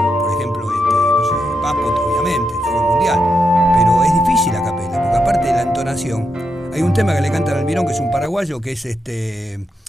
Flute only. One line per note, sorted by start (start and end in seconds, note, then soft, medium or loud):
0.07 0.69 C6 medium
0.68 1.31 D6 medium
1.29 2.65 C6 medium
2.63 3.11 A#5 medium
3.10 4.45 A5 medium
4.45 4.94 G5 medium
4.93 5.86 F5 medium
6.78 7.69 G5 medium
7.73 8.26 F5 medium